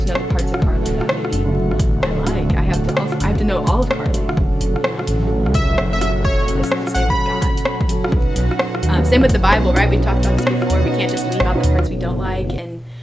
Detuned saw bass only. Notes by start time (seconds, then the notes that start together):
0.62 D1
0.86 D1
1.33 F#1
1.71 A1
2.03 D1
2.74 D1
3.21 F#1
4.37 F#1
4.61 F#1
5.08 A1
5.46 C#2
5.78 F#1
6.48 F#1
6.95 A1
8.12 B1
8.36 B1
8.82 D#2
9.21 F#1
9.53 B1
10.23 B1
10.70 D#2
11.40 A1
11.64 D#2
11.87 F#1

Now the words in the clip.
to know the parts of Carly that maybe I like. I have to also I have to know all of Carly, you know? Um, just the same with God. Um, same with the Bible, right? We've talked about this before. We can't just leave out the parts we don't like and